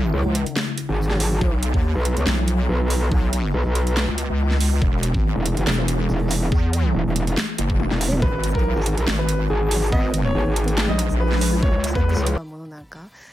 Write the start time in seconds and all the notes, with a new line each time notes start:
Already playing: C#2 C#3 G#3 E4
0.14 C#2
0.25 C#2
0.35 closed hi-hat
0.46 closed hi-hat
0.56 snare
0.78 closed hi-hat
0.89 G#1
1.10 snare
1.20 open hi-hat
1.41 B1 B3 F#4 D#5, kick
1.63 closed hi-hat
1.74 D#2, kick
1.95 B1
2.05 closed hi-hat
2.17 C#2, closed hi-hat
2.26 B1, snare
2.48 closed hi-hat
2.69 B1
2.90 open hi-hat
3.12 B1, kick
3.33 closed hi-hat
3.54 B1
3.66 B1
3.75 closed hi-hat
3.87 closed hi-hat
3.97 snare
4.08 C#2
4.18 closed hi-hat
4.29 C#2
4.51 snare
4.60 open hi-hat
4.82 E1 E3 B3 G#4, kick
5.03 closed hi-hat
5.14 G#1, kick
5.36 E1
5.46 closed hi-hat
5.57 F#1, closed hi-hat
5.67 E1, snare
5.88 closed hi-hat
6.09 E1
6.31 open hi-hat
6.52 E2, kick
6.73 closed hi-hat
6.95 E1
7.06 E1
7.16 closed hi-hat
7.27 closed hi-hat
7.37 snare
7.58 F#1, closed hi-hat
7.70 kick
7.80 E1, high tom
7.91 E1, snare, high tom
8.01 open hi-hat
8.12 mid tom
8.22 G#1 G#3 D#4 B4, kick
8.44 closed hi-hat
8.55 B1 A#4, kick
8.76 G#1
8.86 closed hi-hat
8.97 A#1, closed hi-hat
9.07 G#1, snare
9.19 B4
9.29 closed hi-hat
9.50 G#1 G#4
9.71 open hi-hat
9.92 G#1 D#5, kick
10.14 closed hi-hat
10.25 C#5
10.35 G#1
10.46 G#1
10.56 closed hi-hat
10.68 closed hi-hat
10.78 snare
10.89 A#1 D#5
10.99 closed hi-hat
11.10 A#1
11.20 B4
11.32 snare
11.41 open hi-hat
11.63 C#2 C#3 E4 C#5, kick
11.84 closed hi-hat
11.95 E2 B4, kick
12.17 C#2
12.26 closed hi-hat